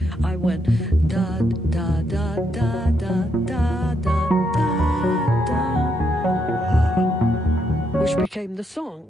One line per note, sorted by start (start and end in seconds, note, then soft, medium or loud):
0.20 0.31 D#2 medium
0.44 0.56 F#3 loud
0.68 0.75 A#2 loud
0.92 1.04 D#2 loud
1.16 1.28 F#3 medium
1.40 1.52 A#2 loud
1.64 1.76 D#2 medium
1.89 2.01 D#2 medium
2.13 2.25 D#2 medium
2.37 2.49 F#3 loud
2.61 2.68 A#2 loud
2.85 2.97 D#2 loud
3.10 3.22 F#3 medium
3.34 3.46 A#2 loud
3.58 3.70 D#2 medium
3.82 3.94 D#2 medium
4.06 4.18 D#2 medium
4.06 4.32 C#6 loud
4.31 4.43 F#3 medium
4.31 4.81 A#5 loud
4.55 4.62 A#2 loud
4.79 4.91 D#2 loud
4.79 5.03 B5 loud
5.03 5.15 F#3 medium
5.03 5.29 A#5 loud
5.27 5.39 A#2 loud
5.27 5.77 G#5 loud
5.52 5.64 D#2 medium
5.75 5.88 D#2 medium
5.75 5.99 F#5 medium
6.00 6.12 D#2 medium
6.00 6.26 G#5 medium
6.24 6.36 F#3 loud
6.24 7.69 F#5 medium
6.48 6.56 A#2 loud
6.73 6.85 D#2 loud
6.97 7.09 F#3 medium
7.21 7.33 A#2 loud
7.45 7.57 D#2 medium
7.70 7.81 D#2 medium
7.94 8.06 D#2 medium
7.94 8.20 C#5 medium
8.18 8.25 F#3 loud
8.18 8.25 D#5 loud